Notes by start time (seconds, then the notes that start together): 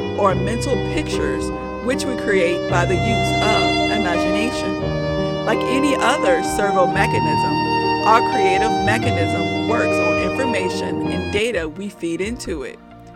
Already playing: G2 G3 F4 G#4 B4
0.30 C2 B4
0.71 G3 D#4 G4
1.11 G3 D#4 G4 C5
1.51 G3 D#4 G4
1.91 G3 D#4 G4 D5
2.32 G3 D#4 G4
2.69 C2 F5
2.90 G2
3.07 G3
3.26 D#4
3.44 G4
3.62 D#4
3.80 D#5
3.97 G4
4.14 D#4 D#5
4.30 G4
4.48 D#4
4.65 G3
4.82 D#2 D5
5.00 D#3
5.17 G3
5.34 D#4
5.53 G4 C5
5.71 D#4
5.89 G4
6.07 D#4
6.25 G4 G5
6.43 D#4
6.61 G3
6.78 D#3
6.94 D#2 A#5
7.13 A#2
7.30 G3
7.48 D#4
7.65 A#4
7.83 G4
8.00 D#5
8.18 G4
8.33 A#4 G5
8.51 D#4
8.68 G3
8.86 A#2
9.02 G2 F5
9.20 D#3
9.37 G3
9.54 D#4
9.69 A#4 D#5
9.90 G4
10.06 D#5
10.22 G4
10.38 A#4 A#5
10.56 D#4
10.72 G3
10.90 D#3
11.05 F2 G#5
11.23 F3